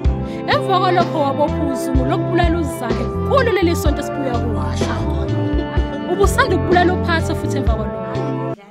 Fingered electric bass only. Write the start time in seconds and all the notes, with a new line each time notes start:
0.05 C2
0.52 C3
1.24 A2
1.48 E2
1.95 C3
2.43 E2
2.67 muted fingered electric bass stroke
2.90 C2
3.14 F2
3.62 F2
4.33 F1
5.05 D2
5.28 A2
6.24 F1
6.48 F1
6.72 F2
7.19 F1
7.43 A2
7.67 C2
8.14 C3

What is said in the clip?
Emva kwalokho wabopha uzungu lokubulala uzakhe kulo leli sonto esiphuya kulo. Ubusanda ukubulala uphatha futhi emva kwalokho.